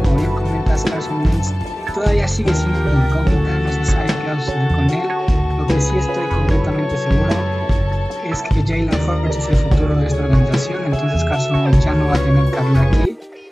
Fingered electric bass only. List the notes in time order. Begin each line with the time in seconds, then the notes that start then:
0.05 F#1
1.25 F#2
1.89 muted fingered electric bass stroke
2.07 F#1
2.47 D#2
2.87 C#2
3.27 D2
4.48 muted fingered electric bass stroke
4.70 E2
5.29 D2
5.69 C#2
6.31 F1
6.49 F#1
6.91 muted fingered electric bass stroke
7.11 F#2
7.70 F#1
8.33 muted fingered electric bass stroke
8.52 G#1
8.92 D#2
9.32 C#2
9.72 D2
10.93 muted fingered electric bass stroke
11.14 E2
11.55 muted fingered electric bass stroke
11.73 D2
12.12 C#2
12.75 F1
12.93 F#1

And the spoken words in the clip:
Como bien comentas, Carson Wentz todavía sigue siendo una incógnita, no se sabe qué va a suceder con él. Lo que sí estoy completamente seguro es que Jalen Hurts es el futuro de esta organización, entonces Carson Wentz ya no va a tener cabida aquí.